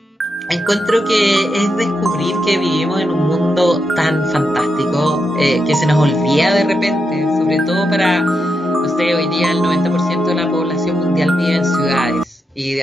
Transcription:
0.20 F3 C4 D#4 F4 G#4 D#5 G#5 G6
0.66 F6
0.89 D#6
1.36 D6
2.06 C6
3.90 F3 A#3 G#4 A#5 F6
4.36 D#6
4.59 D6
5.06 C6
5.73 G5 A#5
7.59 C4 F4 G#4 G#5 G6
8.05 F6
8.27 D#6
8.75 D6
9.44 C6
11.28 A#3 D#4 A#4 D#5 G#5 F6
11.74 D#6
11.97 D6

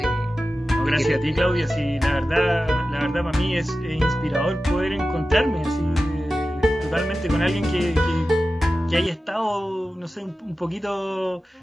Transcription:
Already playing: D4
0.03 A1 B4, kick
0.37 E4
0.53 B1
0.69 A1 E4, kick, clap
1.04 A4
1.36 A1 B4, kick
1.70 E5
2.02 E1 E4, kick, clap
2.35 A1 A4
2.68 B1 B4, kick
3.01 D4
3.18 C#2
3.34 B1 D4, kick, clap
3.68 F#4
4.00 B1 B4, kick
4.35 D5
4.65 F#1 D4, kick, clap
4.98 C#2 F#4
5.31 D2 A4, kick
5.64 D4, tambourine
5.80 E2
5.97 D2 D4, kick, clap
6.30 F#4, tambourine
6.63 D2 A4, kick, snare
6.80 snare
6.96 D5, snare
7.13 snare
7.29 A1 D4, kick, snare
7.46 snare
7.62 D2 F#4, snare
7.79 snare
7.96 E2 B4, kick, crash
8.29 A4, tambourine
8.62 E2 E4, kick, clap
8.94 E4, tambourine

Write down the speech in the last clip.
Y, no, gracias a ti, Claudia. Sí, la verdad, la verdad para mí es, inspirador poder encontrarme así eh, totalmente con alguien que, que, que haya estado, no sé, un, poquito